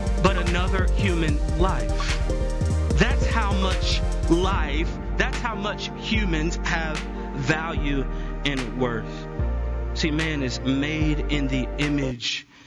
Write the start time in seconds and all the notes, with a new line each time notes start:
Already playing: F3 G3 A#3 F4 G4 A4 A#4
0.07 G1 F4 A4 A#4 D5 G5, closed hi-hat
0.18 D5, closed hi-hat
0.27 G1 F4 A4 A#4 D5 G5, closed hi-hat
0.38 high woodblock
0.47 G1 F4 A4 A#4 D5 G5, clap, closed hi-hat, ride
0.58 G1 F4 A4 A#4 D5 F5
0.65 G1 G3 F4 A4 A#4 D5 A#5, closed hi-hat
0.69 A#4
0.79 G1 F4 A4 A#4 C5 D5 A5, kick
0.88 closed hi-hat
0.99 G2 F4 A4 A#4 D5 F5, closed hi-hat
1.03 closed hi-hat
1.08 G1 F4 A4 A#4 D5 A#5, open hi-hat
1.26 D#1 D#3 D#4 G4 A#4 D5 G5, kick, closed hi-hat, ride
1.30 D5
1.49 kick, closed hi-hat
1.60 D#1 D#4 G4 A#4 D5 G5
1.69 D#1 D#4 G4 A#4 D5 G5, closed hi-hat
1.80 D5, closed hi-hat
1.89 D#1 D#4 G4 A#4 D5 G5, closed hi-hat
2.00 high woodblock
2.09 D#1 D#4 G4 A#4 D5 G5, clap, closed hi-hat, ride
2.20 D#1 D#4 G4 A#4 D5 F5
2.28 D#1 D#3 D#4 G4 A#4 C5 D5 C6, closed hi-hat
2.41 D#1 D#4 G4 A#4 C5 D5 A#5
2.50 closed hi-hat
2.61 D#2 D#4 G4 A#4 D5 F5, closed hi-hat
2.66 closed hi-hat
2.70 D#2 D#4 G4 A#4 D5 C6, open hi-hat
2.88 A#1 A#3 D4 A4 A#4 C5 F5, kick, closed hi-hat, ride
2.92 D5
3.01 high woodblock
3.11 kick, closed hi-hat
3.22 A#1 D4 A4 A#4 C5 F5
3.31 A#1 D4 A4 A#4 C5 F5, closed hi-hat
3.42 closed hi-hat
3.51 A#1 D4 A4 A#4 C5 F5, closed hi-hat
3.62 C5, high woodblock
3.71 F1 D#4 F4 A4 C5 F5, clap, closed hi-hat, ride
3.83 F1 D#4 F4 A4 C5 D#5
3.90 F1 F3 D#4 F4 A4 C5 G5, closed hi-hat
3.94 D#5
4.03 F1 D#4 F4 A4 C5 G5
4.12 closed hi-hat
4.23 F1 D#4 F4 A4 C5 G5, closed hi-hat
4.28 closed hi-hat
4.32 open hi-hat
4.43 F1 D#4 F4 A4 C5 A5
4.51 G1 F3 G3 A#3 D4 F4 G4 A4 A#4 F5 A5, impact
4.55 A#3
5.34 clap
5.52 G3 F4 A5
5.56 A#3
6.13 G1 G3 F4 A5
6.17 A#3
6.96 clap
7.14 G3 F4 A5
7.18 A#3
7.75 D#1 D#3 A#3 D4 D#4 G4 A#4 D#5
7.79 D6
8.58 clap
8.76 D#3 A#3 G4
8.80 D6
9.37 A#1 A#2 C3 C4 D4 F4 A4 A#4 C5 D5
9.41 D5
10.20 clap
10.38 A#2 C5 D5
11.01 G1 F3 D4 G4 A4 A#4 F5
11.12 A4
11.21 G4
11.32 F4 D5
11.42 A#4
11.53 A4 D5
11.62 G4
11.73 F4
11.82 A#4, clap
11.93 A4
12.03 A#4 C5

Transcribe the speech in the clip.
but another human life. That's how much life, that's how much humans have value and worth. See, man is made in the image